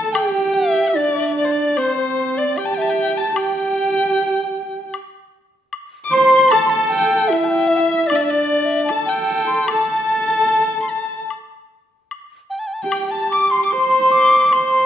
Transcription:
Already playing: A4 A5
0.13 G4 G5, high woodblock
0.34 G5
0.54 E5
0.90 E5
0.95 D4 D5
1.16 E5
1.36 D5
1.45 C5
1.51 D5
1.77 C4 C5, high woodblock
1.97 C5
2.37 D5
2.57 G4 G5, high woodblock
2.65 A5
2.74 E5 G5
2.81 A5
2.89 G5
3.17 A5
3.29 A5
3.35 G4 G5, high woodblock
4.94 high woodblock
5.73 high woodblock
6.04 D6
6.11 C5 C6
6.51 A4 A5, high woodblock
6.66 C6
6.70 A5
6.84 A5
6.90 G5
7.28 E4 E5
7.33 E5
7.44 A5
7.49 G5
7.68 E5
7.76 G5
7.81 E5
8.07 D4 D5, high woodblock
8.15 E5
8.21 D5
8.25 D5 E5
8.30 D5
8.65 E5
8.85 A5
8.89 A4, high woodblock
9.05 G5
9.46 C6
9.67 A4 A5, high woodblock
10.49 low woodblock
10.82 C6
10.90 A5
11.30 high woodblock
12.11 high woodblock
12.50 G5
12.59 A5
12.67 G5
12.74 A5
12.82 G4 G5
12.92 high woodblock
13.11 A5
13.31 D6
13.52 C6
13.64 D6
13.70 C5 C6
14.12 D6
14.51 C5 C6, high woodblock

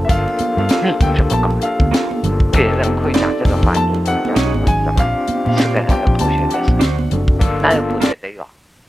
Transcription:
Already playing: F3 A#3 D4 F4 A4
0.05 A#3 D4 E5
0.09 G1 F4 G4 A4 F5, kick, closed hi-hat, low conga
0.28 muted conga
0.39 muted fingered electric bass stroke, closed hi-hat, high conga
0.57 G2 A#3 D4 F4 A4 F5, high conga
0.69 A#3 F4 A4, snare, closed hi-hat
1.01 D2 A#3 D4 F4 A4 G5, kick, closed hi-hat, high conga, low conga
1.19 kick
1.30 A#1 A5, closed hi-hat, muted conga, high conga
1.50 muted conga
1.62 A#3 D4 F4 A4 F5, closed hi-hat
1.80 D2, kick, high conga
1.92 A#3 F4 A4, snare, closed hi-hat, muted conga
2.11 high conga
2.23 G1 A#3 D4 F4 A4, closed hi-hat, low conga
2.40 kick
2.52 F1 D#3 A3 C4 D#4 F4 G4 A4, kick, closed hi-hat, muted conga, low conga
2.73 muted conga
2.83 closed hi-hat, high conga
3.04 high conga
3.14 C4 D#4 A4 D5, snare, closed hi-hat
3.44 F1 C4 D#4 G4 A4, kick, snare, open hi-hat, high conga, low conga
3.63 F2, kick
3.75 A5, closed hi-hat, high conga
3.94 muted conga
4.05 C4 D#4 G4 A4 F#5, closed hi-hat
4.25 high conga
4.35 B1 C#3 G#3 C#4 D#4 F#4 G4 G#4 C#5, snare, closed hi-hat, muted conga
4.45 G#4
4.54 G#1, muted conga, high conga
4.67 G#1 G#5, kick, closed hi-hat, low conga
4.95 A#1 C3 G3 C4 D4 F4 G4, kick, closed hi-hat, muted conga, low conga
4.99 F5
5.28 muted fingered electric bass stroke, closed hi-hat, high conga
5.44 A#2 C4 D4 F4 G4, high conga
5.48 F5
5.57 D4 G4 C5, snare, closed hi-hat
5.77 muted conga
5.87 C4 D4 F4 G4 G5, kick, closed hi-hat, high conga, low conga
6.07 A#1, kick
6.19 D2 A5, closed hi-hat, high conga
6.38 muted conga
6.49 F3 C4 D4 G4, closed hi-hat
6.54 F#5
6.68 A#1, kick, high conga
6.79 D2 F#3 D4 F#4 C5, snare, closed hi-hat
6.99 muted conga, high conga
7.10 F#1 C4 D4 F#4 A4, closed hi-hat, low conga
7.28 kick
7.39 G1 A#2 A#3 D4 F4 A4, kick, closed hi-hat, muted conga, low conga
7.60 muted conga
7.71 closed hi-hat, high conga
7.91 high conga
8.01 A#3 F4 A4 D5, snare, closed hi-hat, muted conga

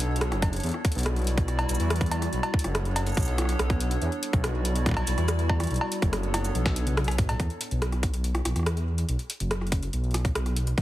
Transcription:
Already playing: B1 B3 D4 A4 C#5
0.00 closed hi-hat
0.16 closed hi-hat
0.21 cross-stick, closed hi-hat
0.32 F#1, cross-stick, closed hi-hat
0.42 kick, closed hi-hat, cowbell
0.53 closed hi-hat
0.56 closed hi-hat
0.60 D5, closed hi-hat
0.63 E2 G3 E4 F#4, closed hi-hat
0.66 closed hi-hat
0.69 closed hi-hat
0.71 cross-stick, closed hi-hat
0.85 kick, closed hi-hat
0.92 B1, closed hi-hat
0.95 closed hi-hat
0.98 closed hi-hat
1.01 closed hi-hat
1.03 cross-stick, closed hi-hat
1.06 closed hi-hat
1.16 closed hi-hat
1.19 closed hi-hat
1.22 closed hi-hat
1.24 closed hi-hat
1.27 closed hi-hat
1.38 kick, closed hi-hat
1.48 cross-stick, closed hi-hat
1.59 closed hi-hat, cowbell
1.69 B1, closed hi-hat, cabasa
1.75 cabasa
1.80 E2, closed hi-hat
1.90 cross-stick, closed hi-hat
1.96 closed hi-hat
2.01 kick, closed hi-hat
2.06 closed hi-hat
2.11 closed hi-hat, cowbell
2.22 cross-stick, closed hi-hat
2.33 B1 B3 D4 A4 C#5, closed hi-hat
2.43 closed hi-hat, cowbell
2.54 kick
2.59 closed hi-hat
2.64 F#1, cross-stick, closed hi-hat
2.75 cross-stick, closed hi-hat
2.85 closed hi-hat
2.96 closed hi-hat, cowbell
3.07 closed hi-hat, cabasa
3.09 cabasa
3.12 cabasa
3.14 B1, kick, closed hi-hat, cabasa
3.17 cabasa
3.20 cabasa
3.22 cabasa
3.25 closed hi-hat, cabasa
3.38 cross-stick, closed hi-hat
3.42 cross-stick
3.45 cross-stick
3.49 cross-stick, closed hi-hat
3.52 cross-stick
3.56 B1, cross-stick
3.59 cross-stick, closed hi-hat
3.70 kick, cross-stick, closed hi-hat
3.80 closed hi-hat
3.91 closed hi-hat
4.01 E2 G3 E4 F#4 D5, closed hi-hat
4.12 closed hi-hat
4.23 closed hi-hat
4.33 B1, kick, closed hi-hat
4.44 cross-stick, closed hi-hat
4.65 closed hi-hat
4.76 closed hi-hat
4.86 kick, cross-stick, closed hi-hat
4.89 kick
4.91 kick
4.94 kick, closed hi-hat, cowbell
5.07 B1, closed hi-hat, cabasa
5.18 E2, cross-stick, closed hi-hat
5.28 cross-stick, closed hi-hat, cabasa
5.39 closed hi-hat
5.49 kick, cowbell
5.60 cross-stick, closed hi-hat
5.64 closed hi-hat
5.67 closed hi-hat
5.71 B1 B3 D4 A4 C#5, closed hi-hat
5.74 closed hi-hat
5.76 closed hi-hat
5.78 closed hi-hat, cowbell
5.92 closed hi-hat
6.02 F#1, kick, cross-stick, closed hi-hat
6.13 cross-stick, closed hi-hat
6.23 closed hi-hat
6.34 cross-stick, closed hi-hat, cowbell
6.45 closed hi-hat, cabasa
6.55 B1, closed hi-hat, high tom
6.66 kick, cross-stick, snare, closed hi-hat
6.76 closed hi-hat
6.87 closed hi-hat, mid tom
6.97 cross-stick, closed hi-hat, mid tom
7.04 cross-stick, closed hi-hat
7.08 closed hi-hat
7.11 closed hi-hat
7.18 kick, closed hi-hat, mid tom
7.29 closed hi-hat, mid tom, cowbell
7.32 mid tom
7.34 mid tom
7.37 E2, kick, closed hi-hat, mid tom
7.50 closed hi-hat
7.61 closed hi-hat
7.71 B1, closed hi-hat
7.82 cross-stick, closed hi-hat
7.92 cross-stick, closed hi-hat
8.03 kick, cross-stick, closed hi-hat
8.14 closed hi-hat
8.24 closed hi-hat
8.35 cross-stick, closed hi-hat
8.45 B1, cross-stick, closed hi-hat
8.56 E2, cross-stick, closed hi-hat
8.59 cross-stick
8.63 cross-stick
8.66 cross-stick, closed hi-hat
8.73 cross-stick, closed hi-hat
8.98 closed hi-hat
9.09 B1, closed hi-hat
9.19 closed hi-hat
9.30 closed hi-hat
9.40 F#1, closed hi-hat
9.51 cross-stick, closed hi-hat
9.61 cross-stick
9.67 closed hi-hat
9.72 kick, closed hi-hat
9.83 closed hi-hat
9.93 B1, closed hi-hat
10.04 closed hi-hat
10.11 cross-stick, closed hi-hat
10.14 closed hi-hat
10.18 closed hi-hat
10.25 kick, closed hi-hat
10.35 B1, cross-stick, closed hi-hat
10.46 cross-stick, closed hi-hat
10.57 closed hi-hat
10.67 closed hi-hat
10.78 E2, kick, closed hi-hat

